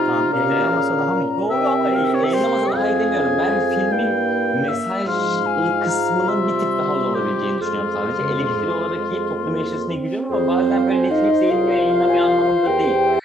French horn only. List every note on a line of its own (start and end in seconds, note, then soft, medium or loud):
0.00 0.35 D#4 soft
0.33 1.49 C#4 soft
1.50 2.72 C4 soft
2.74 3.15 C4 soft
3.14 3.55 C#4 soft
3.53 3.90 C4 soft
3.91 5.05 A#3 soft
5.07 5.98 G#3 soft
6.28 7.57 G3 soft
7.61 8.86 G#3 soft
8.97 9.44 G#3 soft
9.42 9.89 A#3 soft
9.88 10.29 C4 soft
10.30 11.07 C4 medium
11.11 11.51 D#4 medium
11.50 12.66 F4 medium
12.66 13.20 G4 medium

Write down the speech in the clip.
Tamam yayınlamasa daha mı iyi? Doğru ama Hayır, Netflix yayınlamasa daha iyi demiyorum. Ben filmin mesajlı kısmının bir tık daha az olabileceğini düşünüyorum sadece. Hmm. Eleştiri olarak iyi, toplum eleştirisine gülüyorum ama bazen böyle Netflix yayınlıyor, yayınlamıyor anlamında değil.